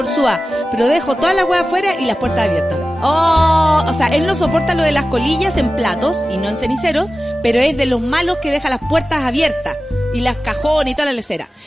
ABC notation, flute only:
X:1
M:4/4
L:1/16
Q:"Swing" 1/4=219
K:Gmix
V:1 name="Flute"
e6 d2 g2 a2 g2 f2 | e2 g2 e2 f2 g2 e2 e2 c2 | d6 c2 g2 a2 g2 f2 | e2 g2 e2 f2 g2 e2 e2 z2 |
e6 d2 g2 a2 g2 f3/2 f/2 | e2 d2 f2 e2 d4 z4 | a2 f2 e2 e2 d4 d3/2 d/2 c2 | B4 B2 c2 d2 f2 g4 |
a2 f2 e4 d4 d2 c2 | B4 B2 c2 d2 f2 g4 |]